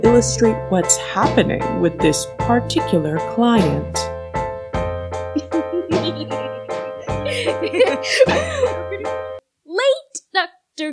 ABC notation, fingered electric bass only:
X:1
M:12/8
L:1/8
Q:3/8=51
K:Am
V:1 name="Fingered electric bass" clef=bass
C,,3 B,,,3 A,,,3 E,,3 | F,,3 A,,3 G,,3 F,,3 |]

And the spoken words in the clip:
illustrate what's happening with this particular client. Late, Dr.